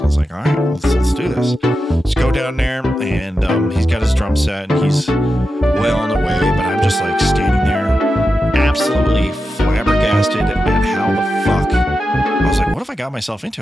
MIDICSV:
0, 0, Header, 1, 5, 480
1, 0, Start_track
1, 0, Tempo, 530973
1, 38, Time_signature, 4, 2, 24, 8
1, 11516, End_track
2, 0, Start_track
2, 0, Title_t, "Analog synth lead"
2, 0, Program_c, 0, 81
2, 5084, Note_on_c, 0, 74, 89
2, 5563, Note_on_c, 0, 78, 101
2, 5576, Note_off_c, 0, 74, 0
2, 5805, Note_on_c, 0, 81, 115
2, 5818, Note_off_c, 0, 78, 0
2, 6045, Note_on_c, 0, 79, 109
2, 6058, Note_off_c, 0, 81, 0
2, 6767, Note_on_c, 0, 78, 103
2, 6781, Note_off_c, 0, 79, 0
2, 7006, Note_on_c, 0, 76, 100
2, 7019, Note_off_c, 0, 78, 0
2, 7724, Note_on_c, 0, 74, 96
2, 7737, Note_off_c, 0, 76, 0
2, 7957, Note_off_c, 0, 74, 0
2, 7962, Note_on_c, 0, 75, 84
2, 8407, Note_off_c, 0, 75, 0
2, 8924, Note_on_c, 0, 75, 100
2, 9407, Note_on_c, 0, 78, 105
2, 9420, Note_off_c, 0, 75, 0
2, 9646, Note_on_c, 0, 81, 114
2, 9660, Note_off_c, 0, 78, 0
2, 9885, Note_on_c, 0, 79, 115
2, 9899, Note_off_c, 0, 81, 0
2, 10601, Note_off_c, 0, 79, 0
2, 10608, Note_on_c, 0, 78, 98
2, 10826, Note_off_c, 0, 78, 0
2, 10847, Note_on_c, 0, 80, 109
2, 11516, Note_off_c, 0, 80, 0
2, 11516, End_track
3, 0, Start_track
3, 0, Title_t, "Analog polysynth"
3, 0, Program_c, 1, 90
3, 408, Note_on_c, 1, 60, 99
3, 409, Note_on_c, 1, 64, 89
3, 413, Note_on_c, 1, 65, 92
3, 414, Note_on_c, 1, 69, 106
3, 650, Note_off_c, 1, 60, 0
3, 651, Note_off_c, 1, 64, 0
3, 652, Note_off_c, 1, 65, 0
3, 653, Note_off_c, 1, 69, 0
3, 756, Note_on_c, 1, 61, 104
3, 757, Note_on_c, 1, 62, 88
3, 758, Note_on_c, 1, 66, 90
3, 762, Note_on_c, 1, 68, 93
3, 820, Note_on_c, 1, 69, 112
3, 824, Note_off_c, 1, 68, 0
3, 1344, Note_off_c, 1, 61, 0
3, 1345, Note_off_c, 1, 62, 0
3, 1346, Note_off_c, 1, 66, 0
3, 1376, Note_off_c, 1, 69, 0
3, 1473, Note_on_c, 1, 61, 102
3, 1476, Note_on_c, 1, 62, 99
3, 1478, Note_on_c, 1, 66, 104
3, 1480, Note_on_c, 1, 69, 120
3, 1715, Note_off_c, 1, 61, 0
3, 1717, Note_off_c, 1, 62, 0
3, 1718, Note_off_c, 1, 66, 0
3, 1719, Note_off_c, 1, 69, 0
3, 1953, Note_on_c, 1, 60, 91
3, 1954, Note_on_c, 1, 64, 90
3, 1959, Note_on_c, 1, 67, 84
3, 1961, Note_on_c, 1, 71, 104
3, 2262, Note_off_c, 1, 60, 0
3, 2263, Note_off_c, 1, 64, 0
3, 2265, Note_off_c, 1, 67, 0
3, 2266, Note_off_c, 1, 71, 0
3, 2566, Note_on_c, 1, 60, 76
3, 2570, Note_on_c, 1, 64, 76
3, 2572, Note_on_c, 1, 67, 74
3, 2573, Note_on_c, 1, 71, 87
3, 2862, Note_off_c, 1, 60, 0
3, 2864, Note_off_c, 1, 64, 0
3, 2865, Note_off_c, 1, 67, 0
3, 2865, Note_off_c, 1, 71, 0
3, 3153, Note_on_c, 1, 60, 104
3, 3156, Note_on_c, 1, 64, 85
3, 3158, Note_on_c, 1, 67, 90
3, 3160, Note_on_c, 1, 71, 103
3, 3395, Note_off_c, 1, 60, 0
3, 3397, Note_off_c, 1, 64, 0
3, 3398, Note_off_c, 1, 67, 0
3, 3399, Note_off_c, 1, 71, 0
3, 3532, Note_on_c, 1, 74, 68
3, 3537, Note_on_c, 1, 69, 56
3, 3632, Note_off_c, 1, 74, 0
3, 3635, Note_off_c, 1, 69, 0
3, 3635, Note_on_c, 1, 76, 73
3, 3641, Note_on_c, 1, 71, 61
3, 3764, Note_off_c, 1, 76, 0
3, 3767, Note_off_c, 1, 71, 0
3, 3770, Note_on_c, 1, 72, 61
3, 3776, Note_on_c, 1, 67, 53
3, 3999, Note_off_c, 1, 72, 0
3, 4002, Note_off_c, 1, 67, 0
3, 4245, Note_on_c, 1, 60, 101
3, 4247, Note_on_c, 1, 64, 93
3, 4250, Note_on_c, 1, 65, 86
3, 4253, Note_on_c, 1, 69, 106
3, 4489, Note_off_c, 1, 60, 0
3, 4489, Note_off_c, 1, 64, 0
3, 4491, Note_off_c, 1, 65, 0
3, 4493, Note_off_c, 1, 69, 0
3, 4591, Note_on_c, 1, 61, 100
3, 4593, Note_on_c, 1, 62, 92
3, 4595, Note_on_c, 1, 66, 98
3, 4598, Note_on_c, 1, 69, 116
3, 5078, Note_off_c, 1, 69, 0
3, 5182, Note_off_c, 1, 61, 0
3, 5183, Note_off_c, 1, 62, 0
3, 5184, Note_off_c, 1, 66, 0
3, 5210, Note_on_c, 1, 80, 70
3, 5215, Note_on_c, 1, 74, 54
3, 5311, Note_off_c, 1, 80, 0
3, 5314, Note_off_c, 1, 74, 0
3, 5316, Note_on_c, 1, 76, 70
3, 5322, Note_on_c, 1, 71, 65
3, 5444, Note_off_c, 1, 76, 0
3, 5447, Note_off_c, 1, 71, 0
3, 5448, Note_on_c, 1, 74, 77
3, 5453, Note_on_c, 1, 69, 63
3, 5678, Note_off_c, 1, 74, 0
3, 5681, Note_off_c, 1, 69, 0
3, 5689, Note_on_c, 1, 73, 62
3, 5693, Note_on_c, 1, 68, 49
3, 5793, Note_on_c, 1, 58, 70
3, 5795, Note_on_c, 1, 62, 73
3, 5798, Note_on_c, 1, 65, 71
3, 5802, Note_on_c, 1, 69, 88
3, 5918, Note_off_c, 1, 73, 0
3, 5920, Note_off_c, 1, 68, 0
3, 6170, Note_off_c, 1, 58, 0
3, 6171, Note_off_c, 1, 62, 0
3, 6172, Note_off_c, 1, 65, 0
3, 6174, Note_off_c, 1, 69, 0
3, 6511, Note_on_c, 1, 58, 84
3, 6513, Note_on_c, 1, 62, 81
3, 6516, Note_on_c, 1, 65, 78
3, 6518, Note_on_c, 1, 69, 95
3, 6755, Note_off_c, 1, 58, 0
3, 6755, Note_off_c, 1, 62, 0
3, 6757, Note_off_c, 1, 65, 0
3, 6758, Note_off_c, 1, 69, 0
3, 7231, Note_on_c, 1, 61, 79
3, 7234, Note_on_c, 1, 62, 70
3, 7236, Note_on_c, 1, 66, 69
3, 7240, Note_on_c, 1, 69, 87
3, 7474, Note_off_c, 1, 61, 0
3, 7476, Note_off_c, 1, 62, 0
3, 7477, Note_off_c, 1, 66, 0
3, 7479, Note_off_c, 1, 69, 0
3, 7714, Note_on_c, 1, 62, 84
3, 7716, Note_on_c, 1, 63, 72
3, 7716, Note_on_c, 1, 67, 77
3, 7721, Note_on_c, 1, 70, 92
3, 7841, Note_off_c, 1, 62, 0
3, 7842, Note_off_c, 1, 63, 0
3, 7843, Note_off_c, 1, 67, 0
3, 7847, Note_off_c, 1, 70, 0
3, 7951, Note_on_c, 1, 60, 81
3, 7954, Note_on_c, 1, 63, 72
3, 7956, Note_on_c, 1, 67, 75
3, 7960, Note_on_c, 1, 70, 94
3, 8329, Note_off_c, 1, 60, 0
3, 8330, Note_off_c, 1, 63, 0
3, 8331, Note_off_c, 1, 67, 0
3, 8333, Note_off_c, 1, 70, 0
3, 8672, Note_on_c, 1, 59, 101
3, 8674, Note_on_c, 1, 63, 93
3, 8676, Note_on_c, 1, 66, 91
3, 8678, Note_on_c, 1, 70, 106
3, 8798, Note_off_c, 1, 59, 0
3, 8800, Note_off_c, 1, 63, 0
3, 8803, Note_off_c, 1, 66, 0
3, 8804, Note_off_c, 1, 70, 0
3, 8911, Note_on_c, 1, 59, 71
3, 8914, Note_on_c, 1, 63, 74
3, 8914, Note_on_c, 1, 66, 68
3, 8918, Note_on_c, 1, 70, 86
3, 9289, Note_off_c, 1, 59, 0
3, 9290, Note_off_c, 1, 63, 0
3, 9290, Note_off_c, 1, 66, 0
3, 9292, Note_off_c, 1, 70, 0
3, 9629, Note_on_c, 1, 58, 74
3, 9632, Note_on_c, 1, 62, 67
3, 9635, Note_on_c, 1, 65, 69
3, 9636, Note_on_c, 1, 69, 83
3, 10008, Note_off_c, 1, 58, 0
3, 10009, Note_off_c, 1, 62, 0
3, 10011, Note_off_c, 1, 65, 0
3, 10011, Note_off_c, 1, 69, 0
3, 10352, Note_on_c, 1, 58, 89
3, 10355, Note_on_c, 1, 62, 82
3, 10358, Note_on_c, 1, 65, 80
3, 10359, Note_on_c, 1, 69, 93
3, 10595, Note_off_c, 1, 58, 0
3, 10596, Note_off_c, 1, 62, 0
3, 10598, Note_off_c, 1, 65, 0
3, 10599, Note_off_c, 1, 69, 0
3, 11075, Note_on_c, 1, 61, 82
3, 11077, Note_on_c, 1, 62, 75
3, 11079, Note_on_c, 1, 66, 69
3, 11082, Note_on_c, 1, 69, 92
3, 11316, Note_off_c, 1, 61, 0
3, 11317, Note_off_c, 1, 62, 0
3, 11318, Note_off_c, 1, 66, 0
3, 11320, Note_off_c, 1, 69, 0
3, 11516, End_track
4, 0, Start_track
4, 0, Title_t, "String section"
4, 0, Program_c, 2, 48
4, 5797, Note_on_c, 2, 55, 76
4, 5797, Note_on_c, 2, 69, 74
4, 5798, Note_on_c, 2, 58, 83
4, 5798, Note_on_c, 2, 65, 68
4, 6747, Note_off_c, 2, 55, 0
4, 6748, Note_off_c, 2, 58, 0
4, 6748, Note_off_c, 2, 65, 0
4, 6748, Note_off_c, 2, 69, 0
4, 6756, Note_on_c, 2, 57, 86
4, 6757, Note_on_c, 2, 59, 77
4, 7707, Note_off_c, 2, 57, 0
4, 7708, Note_off_c, 2, 59, 0
4, 7717, Note_on_c, 2, 48, 75
4, 7718, Note_on_c, 2, 58, 72
4, 7720, Note_on_c, 2, 55, 72
4, 7720, Note_on_c, 2, 63, 88
4, 8668, Note_off_c, 2, 48, 0
4, 8668, Note_off_c, 2, 58, 0
4, 8669, Note_off_c, 2, 55, 0
4, 8676, Note_on_c, 2, 66, 79
4, 8678, Note_on_c, 2, 56, 76
4, 8678, Note_on_c, 2, 59, 92
4, 9620, Note_off_c, 2, 63, 0
4, 9627, Note_off_c, 2, 66, 0
4, 9628, Note_off_c, 2, 56, 0
4, 9628, Note_off_c, 2, 59, 0
4, 9640, Note_on_c, 2, 65, 73
4, 9641, Note_on_c, 2, 55, 79
4, 9641, Note_on_c, 2, 62, 71
4, 9641, Note_on_c, 2, 69, 72
4, 10589, Note_off_c, 2, 55, 0
4, 10589, Note_off_c, 2, 65, 0
4, 10590, Note_off_c, 2, 62, 0
4, 10590, Note_off_c, 2, 69, 0
4, 10599, Note_on_c, 2, 57, 82
4, 10600, Note_on_c, 2, 59, 75
4, 10600, Note_on_c, 2, 62, 90
4, 11516, Note_off_c, 2, 57, 0
4, 11516, Note_off_c, 2, 59, 0
4, 11516, Note_off_c, 2, 62, 0
4, 11516, End_track
5, 0, Start_track
5, 0, Title_t, "Analog synth bass"
5, 0, Program_c, 3, 38
5, 35, Note_on_c, 3, 38, 114
5, 202, Note_off_c, 3, 38, 0
5, 411, Note_on_c, 3, 50, 93
5, 484, Note_off_c, 3, 50, 0
5, 516, Note_on_c, 3, 50, 107
5, 683, Note_off_c, 3, 50, 0
5, 757, Note_on_c, 3, 35, 99
5, 1016, Note_off_c, 3, 35, 0
5, 1132, Note_on_c, 3, 35, 98
5, 1205, Note_off_c, 3, 35, 0
5, 1236, Note_on_c, 3, 47, 100
5, 1402, Note_off_c, 3, 47, 0
5, 1478, Note_on_c, 3, 47, 109
5, 1570, Note_off_c, 3, 47, 0
5, 1719, Note_on_c, 3, 40, 95
5, 1811, Note_off_c, 3, 40, 0
5, 1850, Note_on_c, 3, 32, 86
5, 1924, Note_off_c, 3, 32, 0
5, 1957, Note_on_c, 3, 33, 109
5, 2123, Note_off_c, 3, 33, 0
5, 2330, Note_on_c, 3, 33, 94
5, 2404, Note_off_c, 3, 33, 0
5, 2569, Note_on_c, 3, 36, 91
5, 2643, Note_off_c, 3, 36, 0
5, 2808, Note_on_c, 3, 33, 81
5, 2882, Note_off_c, 3, 33, 0
5, 3049, Note_on_c, 3, 33, 104
5, 3123, Note_off_c, 3, 33, 0
5, 3156, Note_on_c, 3, 45, 98
5, 3322, Note_off_c, 3, 45, 0
5, 3396, Note_on_c, 3, 40, 95
5, 3562, Note_off_c, 3, 40, 0
5, 3633, Note_on_c, 3, 36, 85
5, 3800, Note_off_c, 3, 36, 0
5, 3875, Note_on_c, 3, 38, 100
5, 4042, Note_off_c, 3, 38, 0
5, 4250, Note_on_c, 3, 50, 98
5, 4323, Note_off_c, 3, 50, 0
5, 4353, Note_on_c, 3, 50, 101
5, 4520, Note_off_c, 3, 50, 0
5, 4594, Note_on_c, 3, 35, 99
5, 4927, Note_off_c, 3, 35, 0
5, 5075, Note_on_c, 3, 35, 87
5, 5169, Note_off_c, 3, 35, 0
5, 5207, Note_on_c, 3, 31, 84
5, 5282, Note_off_c, 3, 31, 0
5, 5312, Note_on_c, 3, 30, 88
5, 5407, Note_off_c, 3, 30, 0
5, 5553, Note_on_c, 3, 30, 93
5, 5647, Note_off_c, 3, 30, 0
5, 5688, Note_on_c, 3, 28, 86
5, 5762, Note_off_c, 3, 28, 0
5, 5795, Note_on_c, 3, 31, 106
5, 5961, Note_off_c, 3, 31, 0
5, 6169, Note_on_c, 3, 43, 96
5, 6243, Note_off_c, 3, 43, 0
5, 6514, Note_on_c, 3, 31, 98
5, 6681, Note_off_c, 3, 31, 0
5, 6754, Note_on_c, 3, 35, 90
5, 6848, Note_off_c, 3, 35, 0
5, 6890, Note_on_c, 3, 38, 96
5, 6964, Note_off_c, 3, 38, 0
5, 7130, Note_on_c, 3, 36, 83
5, 7204, Note_off_c, 3, 36, 0
5, 7370, Note_on_c, 3, 33, 91
5, 7444, Note_off_c, 3, 33, 0
5, 7475, Note_on_c, 3, 32, 79
5, 7569, Note_off_c, 3, 32, 0
5, 7610, Note_on_c, 3, 33, 92
5, 7684, Note_off_c, 3, 33, 0
5, 7717, Note_on_c, 3, 36, 113
5, 7883, Note_off_c, 3, 36, 0
5, 8088, Note_on_c, 3, 36, 94
5, 8162, Note_off_c, 3, 36, 0
5, 8195, Note_on_c, 3, 34, 102
5, 8361, Note_off_c, 3, 34, 0
5, 8674, Note_on_c, 3, 32, 94
5, 8841, Note_off_c, 3, 32, 0
5, 8914, Note_on_c, 3, 32, 93
5, 9081, Note_off_c, 3, 32, 0
5, 9154, Note_on_c, 3, 44, 110
5, 9248, Note_off_c, 3, 44, 0
5, 9394, Note_on_c, 3, 32, 90
5, 9488, Note_off_c, 3, 32, 0
5, 9531, Note_on_c, 3, 29, 99
5, 9604, Note_off_c, 3, 29, 0
5, 9636, Note_on_c, 3, 31, 104
5, 9802, Note_off_c, 3, 31, 0
5, 10009, Note_on_c, 3, 43, 93
5, 10083, Note_off_c, 3, 43, 0
5, 10356, Note_on_c, 3, 31, 101
5, 10522, Note_off_c, 3, 31, 0
5, 10597, Note_on_c, 3, 35, 100
5, 10690, Note_off_c, 3, 35, 0
5, 10730, Note_on_c, 3, 38, 96
5, 10804, Note_off_c, 3, 38, 0
5, 10971, Note_on_c, 3, 36, 91
5, 11044, Note_off_c, 3, 36, 0
5, 11209, Note_on_c, 3, 33, 92
5, 11283, Note_off_c, 3, 33, 0
5, 11316, Note_on_c, 3, 32, 85
5, 11409, Note_off_c, 3, 32, 0
5, 11451, Note_on_c, 3, 33, 88
5, 11516, Note_off_c, 3, 33, 0
5, 11516, End_track
0, 0, End_of_file